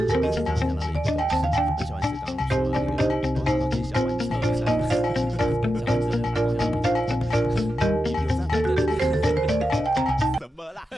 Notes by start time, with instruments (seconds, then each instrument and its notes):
Already playing: fingered electric bass A#1
0.00 marimba A4
0.09 fingered electric bass D#2, marimba A#4, low agogo, shekere
0.15 clean electric guitar C4
0.22 marimba D#5, shekere
0.33 shekere
0.37 clean electric guitar A#3
0.46 fingered electric bass D#2, low agogo, shekere
0.56 shekere
0.62 clean electric guitar C4
0.69 shekere
0.81 low agogo, shekere
0.95 marimba D5, high conga
1.05 clean electric guitar D4, marimba D#5, shekere
1.18 marimba G5, low agogo, shekere
1.29 fingered electric bass D#2, clean electric guitar C4, marimba A5, shekere
1.43 marimba F5, high conga, shekere
1.53 marimba G5, low agogo, shekere
1.58 clean electric guitar D4
1.68 high conga
1.78 muted clean electric guitar stroke, low conga, shekere
2.02 fingered electric bass C2, clean electric guitar D4, low agogo, shekere
2.14 shekere
2.26 clean electric guitar C4, shekere
2.38 fingered electric bass C2, low agogo, shekere
2.50 marimba C4 D#4 G4 C5, clean electric guitar D#4, shekere
2.65 shekere
2.73 clean electric guitar C4, marimba D4 D5, low conga, low agogo, shekere
2.88 high conga
2.98 clean electric guitar D4, marimba D#4 G4 C5 D#5, high conga, shekere
3.10 low agogo
3.23 fingered electric bass C2, clean electric guitar C4, shekere
3.36 high conga, shekere
3.46 marimba C4 D#4 C5, clean electric guitar D#4, low agogo, shekere
3.60 low conga, shekere
3.72 clean electric guitar A#3, low conga, shekere
3.84 shekere
3.94 fingered electric bass A#1, marimba C4 F4 C5, clean electric guitar C4, low agogo, shekere
4.09 shekere
4.19 clean electric guitar A#3, shekere
4.31 fingered electric bass A#1, low agogo, shekere
4.42 marimba D4 F4 C5 D5, clean electric guitar D4, shekere
4.57 shekere
4.67 clean electric guitar A#3, marimba D#4 D#5, low conga, low agogo, shekere
4.79 high conga
4.90 clean electric guitar D4, marimba F4 C5 D5 F5, shekere
5.04 low agogo, shekere
5.16 fingered electric bass A#1, clean electric guitar C4, shekere
5.30 shekere
5.39 clean electric guitar D4, marimba F4 A#4 D5, low agogo, shekere
5.52 high conga
5.63 clean electric guitar A3, low conga
5.87 fingered electric bass A#1, clean electric guitar C4, marimba D4 F4 A#4 D5, low agogo, shekere
6.01 shekere
6.11 clean electric guitar A#3, shekere
6.24 fingered electric bass A#1, low agogo, shekere
6.36 marimba D4 F4 A#4 D5, muted clean electric guitar stroke, shekere
6.49 shekere
6.59 clean electric guitar A#3, marimba D#4 D#5, low conga, low agogo, shekere
6.73 high conga
6.84 clean electric guitar D4, marimba F4 C5 D5 F5, shekere
6.95 low agogo, shekere
7.08 fingered electric bass A#1, clean electric guitar C4, shekere
7.21 high conga, shekere
7.30 marimba D4 F4 A#4 D5, clean electric guitar D4, low agogo, shekere
7.45 high conga
7.55 clean electric guitar A3, low conga, shekere
7.78 fingered electric bass D#2, clean electric guitar G3, marimba D#4 G4 A#4 D#5, low agogo, shekere
8.06 clean electric guitar A#3, shekere
8.14 fingered electric bass D#2, low agogo, shekere
8.29 clean electric guitar C4, shekere
8.41 shekere
8.50 marimba A4, low conga, low agogo
8.54 clean electric guitar A#3, shekere
8.64 marimba F#4, high conga
8.76 clean electric guitar D4, marimba G4, shekere
8.88 low agogo, shekere
8.99 fingered electric bass D#2, clean electric guitar C4, marimba C5, shekere
9.13 marimba A4, high conga, shekere
9.23 clean electric guitar D4, marimba A#4, low agogo, shekere
9.37 marimba C5, high conga
9.48 clean electric guitar A3, marimba D5, low conga, shekere
9.61 marimba F5
9.70 fingered electric bass C2, clean electric guitar D4, marimba D#5, low agogo, shekere
9.85 marimba G5, shekere
9.95 clean electric guitar C4, marimba A#5, high conga, shekere
10.06 fingered electric bass C2, marimba G#5, low agogo, shekere
10.19 clean electric guitar D#4, marimba A5, shekere
10.34 marimba G5